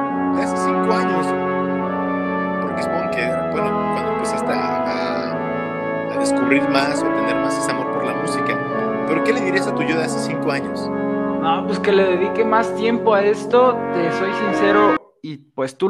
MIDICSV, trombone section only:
0, 0, Header, 1, 2, 480
1, 0, Start_track
1, 0, Key_signature, 3, "minor"
1, 0, Tempo, 865801
1, 56, Time_signature, 3, 2, 24, 8
1, 2938, Tempo, 841515
1, 3898, Tempo, 882353
1, 5338, Tempo, 970874
1, 7977, End_track
2, 0, Start_track
2, 0, Title_t, "Trombone section"
2, 0, Program_c, 0, 61
2, 50, Note_on_c, 0, 54, 109
2, 1226, Note_off_c, 0, 54, 0
2, 1966, Note_on_c, 0, 56, 101
2, 2194, Note_off_c, 0, 56, 0
2, 2210, Note_on_c, 0, 57, 103
2, 2457, Note_off_c, 0, 57, 0
2, 2459, Note_on_c, 0, 59, 101
2, 2940, Note_off_c, 0, 59, 0
2, 3420, Note_on_c, 0, 61, 103
2, 3642, Note_off_c, 0, 61, 0
2, 3651, Note_on_c, 0, 62, 102
2, 3892, Note_on_c, 0, 64, 106
2, 3895, Note_off_c, 0, 62, 0
2, 4369, Note_off_c, 0, 64, 0
2, 4848, Note_on_c, 0, 57, 87
2, 5074, Note_off_c, 0, 57, 0
2, 5087, Note_on_c, 0, 59, 83
2, 5204, Note_on_c, 0, 61, 87
2, 5213, Note_off_c, 0, 59, 0
2, 5335, Note_off_c, 0, 61, 0
2, 5336, Note_on_c, 0, 59, 78
2, 5570, Note_off_c, 0, 59, 0
2, 5570, Note_on_c, 0, 57, 72
2, 5688, Note_on_c, 0, 56, 69
2, 5690, Note_off_c, 0, 57, 0
2, 5800, Note_off_c, 0, 56, 0
2, 5806, Note_on_c, 0, 56, 84
2, 6283, Note_off_c, 0, 56, 0
2, 6298, Note_on_c, 0, 54, 62
2, 7009, Note_on_c, 0, 57, 67
2, 7013, Note_off_c, 0, 54, 0
2, 7123, Note_off_c, 0, 57, 0
2, 7133, Note_on_c, 0, 56, 75
2, 7247, Note_on_c, 0, 58, 115
2, 7253, Note_off_c, 0, 56, 0
2, 7742, Note_on_c, 0, 63, 115
2, 7743, Note_off_c, 0, 58, 0
2, 7977, Note_off_c, 0, 63, 0
2, 7977, End_track
0, 0, End_of_file